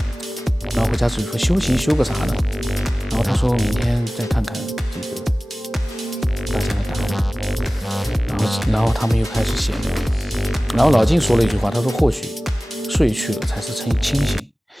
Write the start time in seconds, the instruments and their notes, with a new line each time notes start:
Already playing: fm bass G1, analog synth pad A#3 G4 A4 D5
0.13 closed hi-hat, cabasa
0.23 open hi-hat, shaker
0.36 snare, closed hi-hat, cabasa
0.46 kick, cabasa, shaker
0.60 fm bass G1, closed hi-hat, cabasa
0.71 fm bass G1, open hi-hat, shaker
0.85 closed hi-hat, cabasa
0.94 kick, snare, clap, cabasa, shaker
1.09 snare, closed hi-hat, cabasa
1.19 open hi-hat, shaker
1.33 closed hi-hat, cabasa
1.42 fm bass G1, kick, cabasa, shaker
1.56 fm bass F1, closed hi-hat, cabasa
1.67 open hi-hat, shaker
1.81 closed hi-hat, cabasa
1.91 kick, snare, clap, open hi-hat, cabasa
2.04 fm bass G1, snare, closed hi-hat, cabasa
2.15 open hi-hat, shaker
2.29 fm bass G1, closed hi-hat, cabasa
2.39 fm bass G1, analog synth pad C5, kick, cabasa, shaker
2.52 closed hi-hat, cabasa
2.63 fm bass G1, open hi-hat, shaker
2.76 snare, closed hi-hat, cabasa
2.86 fm bass G1, kick, snare, clap, cabasa, shaker
3.00 closed hi-hat, cabasa
3.10 fm bass G1, open hi-hat, shaker
3.24 fm bass G2, closed hi-hat, cabasa
3.35 kick, cabasa, shaker
3.48 fm bass G1, closed hi-hat, cabasa
3.59 open hi-hat, shaker
3.72 fm bass G1, closed hi-hat, cabasa
3.83 kick, snare, clap, cabasa, shaker
3.96 closed hi-hat, cabasa
4.07 open hi-hat, shaker
4.21 snare, closed hi-hat, cabasa
4.31 kick, cabasa, shaker
4.44 closed hi-hat, cabasa
4.55 open hi-hat, shaker
4.68 closed hi-hat, cabasa
4.79 kick, snare, clap, cabasa, shaker
4.93 snare, closed hi-hat, cabasa
5.03 open hi-hat, shaker
5.17 closed hi-hat, cabasa
5.26 kick, cabasa, shaker
5.41 closed hi-hat, cabasa
5.51 open hi-hat, shaker
5.65 closed hi-hat, cabasa
5.75 kick, snare, clap, open hi-hat, cabasa
5.89 snare, closed hi-hat, cabasa
5.99 open hi-hat, shaker
6.13 closed hi-hat, cabasa
6.22 fm bass G1, kick, cabasa, shaker
6.37 closed hi-hat, cabasa
6.47 fm bass G1, open hi-hat, shaker
6.61 snare, closed hi-hat, cabasa
6.70 fm bass G1, kick, snare, clap, cabasa, shaker
6.85 closed hi-hat, cabasa
6.95 fm bass G1, open hi-hat, shaker
7.08 fm bass G2, closed hi-hat, cabasa
7.19 kick, cabasa, shaker
7.32 fm bass G1, closed hi-hat, cabasa
7.43 open hi-hat, shaker
7.56 fm bass G1, closed hi-hat, cabasa
7.66 kick, snare, clap, cabasa, shaker
7.80 fm bass G2, closed hi-hat, cabasa
7.91 open hi-hat, shaker
8.04 fm bass A#1, snare, closed hi-hat, cabasa
8.15 kick, cabasa, shaker
8.29 closed hi-hat, cabasa
8.39 fm bass G2, open hi-hat, shaker
8.53 closed hi-hat, cabasa
8.62 fm bass A#1, kick, snare, clap, cabasa, shaker
8.77 snare, closed hi-hat, cabasa
8.87 kick, snare, open hi-hat, shaker
9.00 snare, closed hi-hat, cabasa, shaker
9.10 kick, snare, cabasa, shaker
9.24 snare, closed hi-hat, cabasa, shaker
9.34 fm bass G1, snare, open hi-hat, shaker
9.48 snare, closed hi-hat, cabasa, shaker
9.58 kick, snare, clap, cabasa
9.72 snare, closed hi-hat, cabasa
9.83 fm bass F1, open hi-hat, shaker
9.97 snare, closed hi-hat, cabasa
10.06 fm bass G1, analog synth pad D5, kick, crash, cabasa, shaker
10.20 closed hi-hat, cabasa
10.31 fm bass G1, open hi-hat, shaker
10.44 snare, closed hi-hat, cabasa
10.54 fm bass G1, kick, snare, clap, cabasa, shaker
10.69 closed hi-hat, cabasa
10.78 fm bass G1, open hi-hat, shaker
10.92 fm bass G2, closed hi-hat, cabasa
11.03 kick, cabasa, shaker
11.16 fm bass G1, closed hi-hat, cabasa
11.27 open hi-hat, shaker
11.40 fm bass G1, closed hi-hat, cabasa
11.50 kick, snare, clap, cabasa, shaker
11.65 closed hi-hat, cabasa
11.75 open hi-hat, shaker
11.88 snare, closed hi-hat, cabasa
11.99 kick, cabasa, shaker
12.13 closed hi-hat, cabasa
12.23 open hi-hat, shaker
12.37 closed hi-hat, cabasa
12.47 kick, snare, clap, cabasa, shaker
12.61 snare, closed hi-hat, cabasa
12.71 open hi-hat, shaker
12.85 closed hi-hat, cabasa
12.95 kick, cabasa, shaker
13.09 closed hi-hat, cabasa
13.19 open hi-hat, shaker
13.33 closed hi-hat, cabasa
13.43 kick, snare, clap, open hi-hat, cabasa
13.56 snare, closed hi-hat, cabasa
13.67 open hi-hat, shaker
13.81 closed hi-hat, cabasa
13.91 fm bass G1, kick, cabasa, shaker
14.04 closed hi-hat, cabasa
14.15 fm bass G1, open hi-hat, shaker
14.28 snare, closed hi-hat, cabasa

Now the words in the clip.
然后回家自己说修行修个啥呢？然后他说明天再看看这个大家的答案。然后，然后他们又开始闲聊了。然后老金说了一句话，他说：“或许睡去了才是清清醒，